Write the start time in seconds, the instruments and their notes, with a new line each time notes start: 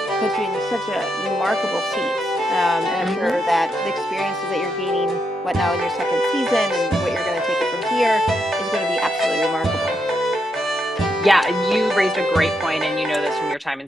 0.07 bouzouki G2 D3 B3 G4, accordion G4, fiddle G4
0.33 accordion A4, fiddle A4
0.53 bouzouki G2 D3 B3 G4, fiddle B4, accordion B4
0.99 bouzouki G2 D3 B3 G4, accordion D5, fiddle D5
1.24 bouzouki D3 B3 G4, fiddle C5
1.45 bouzouki G2 E3 C4 G4, fiddle D5, accordion D5
1.71 accordion D5
1.90 bouzouki G2 E3 C4 G4, accordion C5, fiddle C5
2.15 bouzouki E3 C4 G4, accordion B4, fiddle B4
2.35 bouzouki G2 E3 C4 G4, accordion A4, fiddle A4
2.60 bouzouki E3 C4 G4
2.81 bouzouki A2 D3 C4 F#4, accordion F#4
2.85 fiddle F#4
3.06 accordion G4, fiddle G4
3.20 accordion B4
3.27 bouzouki A2 D3 C4 F#4, accordion A4, fiddle A4
3.51 bouzouki D3 C4 F#4
3.71 bouzouki A2 D3 C4 F#4, accordion C5, fiddle C5
3.96 bouzouki D3 C4 F#4, accordion A4, fiddle A4
4.17 bouzouki G2 D3 B3 G4, accordion G4, fiddle G4
4.63 bouzouki G2 D3 B3 G4
4.87 bouzouki D3 B3 G4
5.08 bouzouki G2 D3 B3 G4
5.54 bouzouki G2 D3 B3 G4, accordion G4, fiddle G4, bodhran
5.79 accordion A4, fiddle A4, bodhran
5.94 fiddle C5
5.99 bouzouki G2 D3 B3 G4, accordion B4, bodhran
6.03 fiddle B4
6.24 bodhran
6.45 bouzouki G2 D3 B3 G4, accordion D5, fiddle D5, bodhran
6.69 bouzouki D3 B3 G4, fiddle C5, accordion C5, bodhran
6.91 bouzouki A2 D3 A3 F#4, accordion D5, fiddle D5, bodhran
7.16 fiddle D5, bodhran
7.35 bouzouki A2 D3 A3 F#4, fiddle C5, accordion C5, bodhran
7.60 bouzouki D3 A3 F#4, accordion B4, fiddle B4, bodhran
7.76 accordion G4
7.81 bouzouki A2 D3 A3 F#4, accordion A4, fiddle A4, bodhran
8.06 bouzouki D3 A3 F#4, bodhran
8.27 bouzouki G2 E3 B3 G4, fiddle E5, accordion E5, bodhran
8.52 fiddle D5, accordion D5, bodhran
8.72 bouzouki G2 E3 B3 G4, accordion E5, fiddle E5, bodhran
8.98 accordion F#5, bodhran
9.03 accordion F#5
9.07 accordion F#5
9.18 bouzouki G2 E3 B3 G4, accordion E5, fiddle E5, bodhran
9.42 bouzouki E3 B3 G4, accordion B4, fiddle B4, bodhran
9.64 bouzouki A2 D3 A3 F#4, accordion D5, fiddle D5, bodhran
9.87 accordion C5, fiddle C5, bodhran
10.08 bouzouki A2 D3 A3 F#4, accordion B4, fiddle B4, bodhran
10.33 bouzouki D3 A3 F#4, accordion A4, fiddle A4, bodhran
10.54 bouzouki A2 D3 A3 F#4, accordion D5, fiddle D5, bodhran
10.79 bodhran
10.98 bouzouki G2 D3 B3 G4, fiddle G4, accordion G4, bodhran
11.23 fiddle A4, accordion A4, bodhran
11.38 accordion C5
11.44 bouzouki G2 D3 B3 G4, fiddle B4, accordion B4, bodhran
11.90 bouzouki G2 D3 B3 G4, accordion D5, fiddle D5, bodhran
12.14 bouzouki D3 B3 G4, accordion C5, fiddle C5, bodhran
12.35 bouzouki G2 E3 C4 G4, fiddle D5, accordion D5, bodhran
12.59 fiddle D5, accordion D5, bodhran
12.81 bouzouki G2 E3 C4 G4, accordion C5, fiddle C5, bodhran
13.05 fiddle B4, accordion B4, bodhran
13.20 accordion B4
13.26 bouzouki G2 E3 C4 G4, fiddle A4, accordion A4, bodhran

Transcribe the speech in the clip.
puts you in such a remarkable seat. Um, and I'm mm-hmm. sure that the experiences that you're gaining, what now in your second season, and what you're going to take it from here is going to be absolutely remarkable. Yeah, And you raised a great point, and you know this from your time in